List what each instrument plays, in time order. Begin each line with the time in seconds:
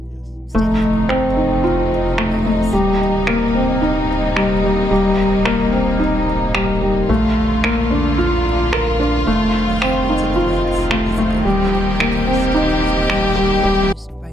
0.54 analog synth bass F1, string section C3 F3 A3 D#4, felt piano A3
1.09 felt piano C4, finger snap
1.37 felt piano D#4
1.64 felt piano F4
2.18 felt piano A3, finger snap
2.46 felt piano A3
2.73 analog synth bass D#1, string section C3 G3 A#3, felt piano G3
3.27 felt piano A#3, finger snap
3.55 felt piano C4
3.82 felt piano D#4
4.36 felt piano G3, finger snap
4.64 felt piano G3
4.91 analog synth bass D#1, felt piano G3
5.45 felt piano A#3, finger snap
5.72 felt piano C4
5.99 felt piano D#4
6.54 felt piano G3, finger snap
6.82 felt piano G3
7.09 analog synth bass A#1, string section D3 F4, felt piano A3
7.64 felt piano A#3, finger snap
7.91 felt piano D4
8.18 felt piano F4
8.73 felt piano A#4, finger snap
9.00 felt piano D4
9.27 analog synth bass F1, string section D#3 C4, felt piano A3
9.82 felt piano C4, finger snap
10.09 felt piano D#4
10.36 felt piano F4
10.91 felt piano A3, finger snap
11.18 felt piano A3
11.45 analog synth bass D#1, felt piano G3, string section A#3 G4
12.00 felt piano A#3, finger snap
12.27 felt piano C4
12.54 felt piano D#4
13.09 felt piano G3, finger snap
13.36 felt piano G3
13.63 analog synth bass D#1, felt piano G3